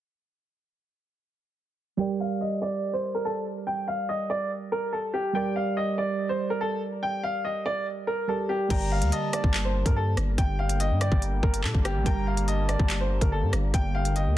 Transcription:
1.97 G3 G4 A#4 D5 G5
2.20 F5
2.41 D#5
2.62 D5
2.93 C5
3.15 A#4
3.25 A4
3.67 G5
3.88 F5
4.09 D#5
4.30 D5
4.72 A#4
4.93 A4
5.14 G4
5.33 G3 G4 A#4 D5 G5
5.56 F5
5.77 D#5
5.98 D5
6.29 C5
6.50 A#4
6.61 A4
7.03 G5
7.23 F5
7.45 D#5
7.66 D5
8.07 A#4
8.27 G3 G4 A4 A#4 D5
8.49 G4
8.68 G1 D3 G3 A#3 G4 A#4 D5 G5 A#5, kick, closed hi-hat, crash
8.92 F5
9.02 D2, closed hi-hat
9.12 D#5 A5, closed hi-hat
9.33 D5, cross-stick, closed hi-hat
9.44 G1, kick
9.54 clap, closed hi-hat
9.65 C5
9.86 G2 A#4, kick, closed hi-hat
9.96 A4
10.17 G1, cross-stick, closed hi-hat
10.38 G1 G5, kick, closed hi-hat
10.59 F5 G5
10.69 closed hi-hat
10.80 D#5, closed hi-hat
10.91 G2
11.01 D5 G5, cross-stick, closed hi-hat
11.12 G1, kick
11.22 closed hi-hat
11.43 G1 A#4, kick
11.54 closed hi-hat
11.64 A#2 A4, clap
11.74 G1, kick
11.85 G4, cross-stick, closed hi-hat
11.95 A1
12.04 G1 G3 G4 A#4 G5 A#5, kick, closed hi-hat
12.27 F5
12.37 closed hi-hat
12.48 D#5 A5, closed hi-hat
12.69 D5, cross-stick, closed hi-hat
12.79 G1, kick
12.90 clap, closed hi-hat
13.00 C5
13.21 G1 A#4, kick, closed hi-hat
13.32 A4
13.42 G2
13.53 G1, cross-stick, closed hi-hat
13.74 G1 G5, kick, closed hi-hat
13.95 F5 G5
14.05 closed hi-hat
14.16 D#5, closed hi-hat
14.26 D2

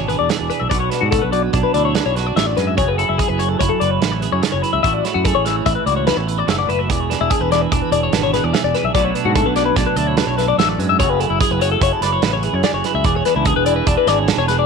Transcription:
Already playing: G#1 E2 B2 E3 D4
0.09 G#4 B4, closed hi-hat
0.19 E2 D5
0.29 E2 G#4 E5, snare, closed hi-hat
0.39 E1 D5
0.50 D4 B4, closed hi-hat
0.60 B1 E5
0.70 B1 B2 F#4 D5, kick, closed hi-hat
0.80 C#5
0.90 D4 B4, snare, closed hi-hat
1.01 G#2 F#4
1.11 F#4 A4, kick, closed hi-hat
1.22 B1 B4
1.32 F#3 D5, closed hi-hat
1.43 B4
1.53 B1 D4 D5, kick, closed hi-hat
1.63 B4
1.74 D2 E4 D5, closed hi-hat
1.85 C#5
1.95 F#2 D4 B4, snare, closed hi-hat
2.06 B1 C#5
2.16 F#4 B4, snare, closed hi-hat
2.27 D5
2.36 A1 A2 E5, snare, closed hi-hat
2.46 D5
2.57 F#2 G#2 B4, snare, closed hi-hat
2.67 E5
2.77 F#1 F#2 G#4 C#5, kick, closed hi-hat
2.88 B4
2.98 E4 A4, closed hi-hat
3.09 F#1 E4
3.18 G#4, kick, closed hi-hat
3.28 F#1 B4
3.39 F#3 C#5, closed hi-hat
3.49 A4
3.59 F#1 E4 C#5, kick, closed hi-hat
3.69 A4
3.80 F#1 B4 D5, closed hi-hat
3.91 C#5
4.00 A1 C#3 E4 B4, snare, closed hi-hat
4.12 C#5
4.21 G#4 B4, closed hi-hat
4.32 F#2 C#5
4.42 F#2 G#4 D5, snare, closed hi-hat
4.52 F#1 C#5
4.62 E4 B4, closed hi-hat
4.73 C#2 E5
4.83 A1 A2 F#4 E5, kick, closed hi-hat
4.94 D5
5.05 E4 C#5, snare, closed hi-hat
5.14 F#2 F#4
5.24 G#4 A4, kick, closed hi-hat
5.35 A1 C#5
5.45 E3 E5, snare, closed hi-hat
5.56 C#5
5.66 A1 E4 E5, kick, closed hi-hat
5.75 B4
5.86 C#2 F#4 D5, closed hi-hat
5.96 C#5
6.07 E2 E4 B4, snare, closed hi-hat
6.17 A1 C#5
6.27 E4 B4, closed hi-hat
6.38 F#4 D5
6.47 F#1 A2 F#4 E5, snare, closed hi-hat
6.59 D5
6.68 F#1 E4 B4, closed hi-hat
6.79 E5
6.89 E1 E2 G#4 D5, kick, closed hi-hat
7.00 C#5
7.10 D4 B4, snare, closed hi-hat
7.21 E1 E4
7.30 G#4, kick, closed hi-hat
7.41 E1 B4
7.51 E3 D5, snare, closed hi-hat
7.62 B4
7.72 E1 D4 D5, kick, closed hi-hat
7.82 B4
7.92 E1 G#4 D5, closed hi-hat
8.03 C#5
8.13 G#1 B2 D4 B4, snare, closed hi-hat
8.23 C#5
8.33 G#4 B4, snare, closed hi-hat
8.44 E2 D5
8.52 E2 G#4 E5, snare, closed hi-hat
8.64 E1 D5
8.74 D4 B4, snare, closed hi-hat
8.84 B1 E5
8.94 B1 B2 F#3 A3 D4 F#4 D5, kick, closed hi-hat
9.05 C#5
9.15 D4 B4, closed hi-hat
9.25 G#2 F#4
9.35 E4 A4, kick, closed hi-hat
9.45 B1 F#4 B4
9.56 F#3 D5, snare, closed hi-hat
9.65 B4
9.76 B1 D4 D5, kick, snare, closed hi-hat
9.87 B4
9.96 D2 E4 D5, closed hi-hat
10.07 C#5
10.17 F#2 D4 B4, snare, closed hi-hat
10.27 B1 C#5
10.38 E4 B4, snare, closed hi-hat
10.48 F#4 D5
10.58 A1 A2 E5, snare, closed hi-hat
10.69 D5
10.78 F#2 G#2 B4, closed hi-hat
10.89 E5
10.99 F#1 F#2 G#4 C#5, kick, closed hi-hat
11.10 B4
11.20 E4 A4, closed hi-hat
11.30 F#1 E4
11.40 G#4, kick, closed hi-hat
11.51 F#1 B4
11.60 F#3 C#5, closed hi-hat
11.72 A4
11.81 F#1 E4 C#5, kick, closed hi-hat
11.92 A4
12.01 F#1 B4 D5, snare, closed hi-hat
12.13 C#5
12.22 A1 C#3 E4 B4, snare, closed hi-hat
12.33 C#5
12.43 G#4 B4, closed hi-hat
12.53 F#2 C#5
12.63 F#2 G#4 D5, snare, closed hi-hat
12.73 F#1 C#5
12.84 E4 B4, snare, closed hi-hat
12.94 C#2 E5
13.04 E1 E2 G#4 D5, kick, closed hi-hat
13.16 C#5
13.25 D4 B4, snare, closed hi-hat
13.36 C#2 E4
13.45 G#4, kick, closed hi-hat
13.56 E1 B4
13.66 E3 D5, closed hi-hat
13.76 B4
13.87 E1 D4 D5, kick, closed hi-hat
13.97 B4
14.07 G#1 G#4 D5, snare, closed hi-hat
14.19 C#5
14.28 B2 D4 B4, snare, closed hi-hat
14.37 E1 C#5
14.48 G#4 B4, snare, closed hi-hat
14.59 D5

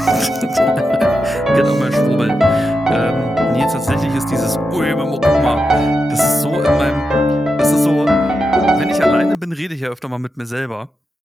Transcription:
Already playing: A1 E5
0.07 C3 A3 C4 F#5
0.57 C3 A3 C4 E5
0.68 F#5
0.79 D5
0.90 E5
1.01 B1 D5
1.12 E5
1.23 D5
1.35 B4
1.46 D3 G#3 B3 C#5
1.93 D3 G#3 B3 D5
2.29 F#5
2.41 A1 E5
2.86 E3 A3 F#5
2.90 C4
3.37 E3 A3 C4 E5
3.60 A5
3.87 A1
4.32 E3 A3 C4
4.79 E3 A3 C4
5.23 D2 D5
5.35 E5
5.46 F#5
5.57 G5
5.70 D3 A3 D4 F#5
6.19 D3 A3 D4 E5
6.53 C5
6.65 D2 D5
7.10 D3 A3 D4 C5
7.46 E5
7.59 D3 A3 D4 D5
8.07 C2 E5
8.30 F#5
8.41 G5
8.53 F#3 A3 D4 F#5
8.63 G5
8.68 F#5
8.91 D5
9.02 F#3 A3 D4 E5

